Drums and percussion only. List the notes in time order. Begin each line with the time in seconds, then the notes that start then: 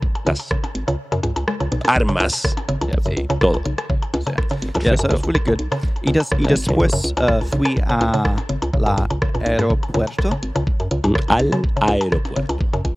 0.02 kick
0.15 closed hi-hat, percussion blips
0.27 closed hi-hat, percussion blips
0.40 closed hi-hat, percussion blips
0.51 kick, cross-stick
0.64 closed hi-hat, percussion blips
0.75 closed hi-hat
0.88 closed hi-hat, percussion blips
1.12 closed hi-hat, percussion blips
1.23 closed hi-hat, percussion blips
1.36 closed hi-hat, percussion blips
1.48 cross-stick
1.60 closed hi-hat, percussion blips
1.72 closed hi-hat
1.85 cross-stick, closed hi-hat, percussion blips
1.96 kick
2.09 closed hi-hat, percussion blips
2.20 closed hi-hat, percussion blips
2.33 closed hi-hat, percussion blips
2.44 kick, cross-stick
2.57 closed hi-hat, percussion blips
2.69 closed hi-hat
2.81 closed hi-hat, percussion blips
2.93 kick
3.06 closed hi-hat, percussion blips
3.17 closed hi-hat
3.30 closed hi-hat, percussion blips
3.41 kick, cross-stick
3.54 closed hi-hat, percussion blips
3.65 closed hi-hat
3.78 cross-stick, closed hi-hat, percussion blips
3.90 kick
4.02 closed hi-hat, percussion blips
4.14 closed hi-hat, percussion blips
4.27 closed hi-hat, percussion blips
4.38 kick, cross-stick
4.51 closed hi-hat, percussion blips
4.62 closed hi-hat
4.75 closed hi-hat, percussion blips
4.86 kick
4.99 closed hi-hat, percussion blips
5.10 kick, closed hi-hat, percussion blips
5.23 closed hi-hat, percussion blips
5.35 kick, cross-stick
5.48 closed hi-hat, percussion blips
5.59 closed hi-hat
5.72 cross-stick, closed hi-hat, percussion blips
5.83 kick
5.96 closed hi-hat, percussion blips
6.07 closed hi-hat, percussion blips
6.20 closed hi-hat, percussion blips
6.32 kick, cross-stick
6.44 closed hi-hat, percussion blips
6.56 closed hi-hat
6.69 closed hi-hat, percussion blips
6.80 kick
6.93 closed hi-hat, percussion blips
7.04 closed hi-hat
7.17 closed hi-hat, percussion blips
7.28 kick, cross-stick
7.41 closed hi-hat, percussion blips
7.52 closed hi-hat
7.65 cross-stick, closed hi-hat, percussion blips
7.77 kick
7.90 closed hi-hat, percussion blips
8.01 closed hi-hat, percussion blips
8.14 closed hi-hat, percussion blips
8.25 kick, cross-stick
8.38 closed hi-hat, percussion blips
8.49 closed hi-hat
8.62 closed hi-hat, percussion blips
8.73 kick
8.86 closed hi-hat, percussion blips
8.98 kick, closed hi-hat, percussion blips
9.10 closed hi-hat, percussion blips
9.22 kick, cross-stick
9.35 closed hi-hat, percussion blips
9.46 closed hi-hat
9.59 cross-stick, closed hi-hat, percussion blips
9.70 kick
9.83 closed hi-hat, percussion blips
9.94 closed hi-hat, percussion blips
10.07 closed hi-hat, percussion blips
10.19 kick, cross-stick
10.31 closed hi-hat, percussion blips
10.43 closed hi-hat
10.56 closed hi-hat, percussion blips
10.67 kick
10.80 closed hi-hat, percussion blips
10.91 closed hi-hat
11.04 closed hi-hat, percussion blips
11.15 kick, cross-stick
11.28 closed hi-hat, percussion blips
11.40 closed hi-hat
11.52 cross-stick, closed hi-hat, percussion blips
11.64 kick
11.77 closed hi-hat, percussion blips
11.88 closed hi-hat, percussion blips
12.01 closed hi-hat, percussion blips
12.12 kick, cross-stick
12.25 closed hi-hat, percussion blips
12.36 closed hi-hat
12.49 closed hi-hat, percussion blips
12.61 kick
12.73 closed hi-hat, percussion blips
12.85 kick, closed hi-hat, percussion blips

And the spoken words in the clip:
las armas, ya, Sí. todo. So, yeah, so really good. Y, des, y Okay. después uh, fui a la aeropuerto, Mm, Al aeropuerto.